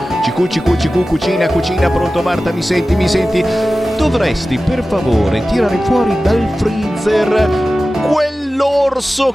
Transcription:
Already playing: nylon-string guitar A3 D4 F#4
0.09 nylon-string guitar B2, cavaquinho D4 A4 B4 D5, flute A5, pandeiro, low agogo, shaker, surdo
0.24 pandeiro, tamborim, shaker
0.37 cavaquinho D4 A4 B4 D5, pandeiro
0.50 nylon-string guitar A3 D4 F#4, cavaquinho D4 A4 B4 D5, pandeiro, shaker
0.66 nylon-string guitar F#3 B3, pandeiro, tamborim, shaker, surdo
0.80 nylon-string guitar A3 D4 F#4, cavaquinho A4 B4 D5, pandeiro, tamborim, shaker
0.93 cavaquinho D4 A4 B4 D5, pandeiro
1.07 cavaquinho A4 B4 D5, pandeiro, shaker
1.21 nylon-string guitar E3 D4 G#4 B4, cavaquinho D4 G#4 B4 E5, flute D5, pandeiro, tamborim, low agogo, shaker, surdo
1.36 nylon-string guitar D4 G#4 B4, flute D#5, pandeiro, shaker
1.48 cavaquinho D4 G#4 B4 E5, flute E5, pandeiro, tamborim, low agogo, surdo
1.62 cavaquinho D4 G#4 B4 E5, flute F#5, pandeiro, shaker
1.77 nylon-string guitar B2 C#3 D4 G#4 B4, flute G#5, pandeiro, tamborim, high agogo, shaker, surdo
1.91 cavaquinho G#4 B4 E5, pandeiro, shaker
2.05 nylon-string guitar B2, cavaquinho D4 G#4 B4 E5, pandeiro, tamborim, shaker
2.18 nylon-string guitar C#4 G#4 B4, cavaquinho G#4 B4 E5, pandeiro, tamborim, high agogo, shaker
2.33 nylon-string guitar A2 A3, cavaquinho G#4 C#5 E5 A5, pandeiro, shaker, surdo
2.47 pandeiro, tamborim, shaker
2.60 cavaquinho G#4 C#5 E5 A5, pandeiro
2.74 nylon-string guitar C#4 G#4 B4, cavaquinho G#4 C#5 E5 A5, pandeiro, tamborim, shaker, surdo
2.88 nylon-string guitar E3 A3, trombone G#3, pandeiro, shaker, surdo
3.03 nylon-string guitar C#4 G#4 B4, cavaquinho C#5 E5 A5, pandeiro, tamborim, shaker
3.15 trombone A3, cavaquinho G#4 C#5 E5 A5, pandeiro
3.29 cavaquinho C#5 E5 A5, pandeiro, shaker, surdo
3.44 nylon-string guitar A2 A3, cavaquinho G#4 C#5 E5, pandeiro, tamborim, shaker, surdo
3.48 cavaquinho A5
3.58 nylon-string guitar C#4 G#4 B4, pandeiro, shaker
3.71 cavaquinho G#4 C#5 E5 A5, pandeiro, shaker
3.85 cavaquinho G#4 C#5 E5 A5, pandeiro, tamborim, shaker, surdo
4.00 nylon-string guitar E3 C#4 G#4, pandeiro, tamborim, shaker, surdo
4.04 nylon-string guitar B4
4.15 cavaquinho C#5 E5 A5, pandeiro, shaker
4.28 cavaquinho G#4 C#5 E5 A5, pandeiro, tamborim
4.41 nylon-string guitar G3 D4 F#4, cavaquinho C#5 E5 A5, pandeiro, shaker, surdo
4.57 nylon-string guitar E2 E3, cavaquinho E4 G4 B4 D5, pandeiro, shaker, surdo
4.72 pandeiro, tamborim, shaker
4.84 trombone B3, cavaquinho E4 G4 B4 D5, pandeiro
4.98 nylon-string guitar G3 D4 F#4, trombone C#4, cavaquinho E4 G4 B4 D5, pandeiro, tamborim, shaker, surdo
5.12 nylon-string guitar B2 E3, pandeiro, shaker, surdo
5.27 nylon-string guitar G3 D4 F#4, cavaquinho G4 B4 D5, pandeiro, tamborim, shaker
5.40 cavaquinho E4 G4 B4 D5, trombone E4, pandeiro
5.54 trombone F#4, cavaquinho G4 B4 D5, pandeiro, shaker, surdo
5.69 nylon-string guitar A2 G3 B3 C#4, cavaquinho E4 A4 C#5 G5, trombone G4, pandeiro, tamborim, shaker, surdo
5.83 nylon-string guitar G3 B3 C#4, pandeiro, shaker
5.96 cavaquinho E4 A4 C#5 G5, pandeiro
6.10 cavaquinho E4 A4 C#5 G5, pandeiro, tamborim, shaker, surdo
6.25 nylon-string guitar E3 G3 B3 C#4, pandeiro, tamborim, shaker, surdo
6.40 cavaquinho A4 C#5 G5, pandeiro, shaker
6.53 cavaquinho E4 A4 C#5 G5, pandeiro, tamborim
6.66 nylon-string guitar A3 B3 F#4, cavaquinho A4 C#5 G5, pandeiro, shaker, surdo
6.82 nylon-string guitar D3, cavaquinho D4 A4 B4 F#5, pandeiro, shaker, surdo
6.97 pandeiro, tamborim, shaker
7.10 cavaquinho D4 A4 B4 F#5, trombone E4, pandeiro, surdo
7.22 nylon-string guitar A3 B3 F#4, cavaquinho D4 A4 B4 F#5, trombone F#4, pandeiro, tamborim, shaker, surdo
7.38 nylon-string guitar A2 D3, pandeiro, shaker, surdo
7.52 nylon-string guitar A3 B3 F#4, cavaquinho A4 B4 F#5, pandeiro, tamborim, shaker
7.65 cavaquinho D4 A4 B4 F#5, pandeiro
7.78 cavaquinho A4 B4 F#5, pandeiro, shaker, surdo
7.94 nylon-string guitar D3 A3 B3 F#4, cavaquinho D4 A4 B4 F#5, trombone E4, pandeiro, tamborim, shaker, surdo
8.09 pandeiro, shaker

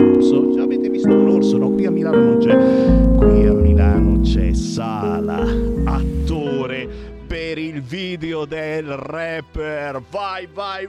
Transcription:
Already playing: tine electric piano B3 C#4
0.00 tine electric piano D#4 F#4 A#4
1.04 tine electric piano G#3 C4 D#4
1.09 tine electric piano G4 A#4
2.13 tine electric piano A#3 A#4
2.50 tine electric piano C4 C5
2.87 sub bass G#1, tine electric piano F3 A#3 C4
3.22 tine electric piano G#3 G#4
3.60 sub bass D#2
3.95 sub bass A#1, tine electric piano E3 G#3 A#3 E4
5.03 tine electric piano G#3 G#4
5.38 sub bass G#1, tine electric piano A#3 A#4
5.76 sub bass B1, tine electric piano D#3 F#3 C#4
6.13 sub bass C#2
6.47 tine electric piano B3 B4
6.82 tine electric piano G#3 G#4
6.86 sub bass A#1
7.21 tine electric piano C#3 G#3 C4
8.30 sub bass G#1

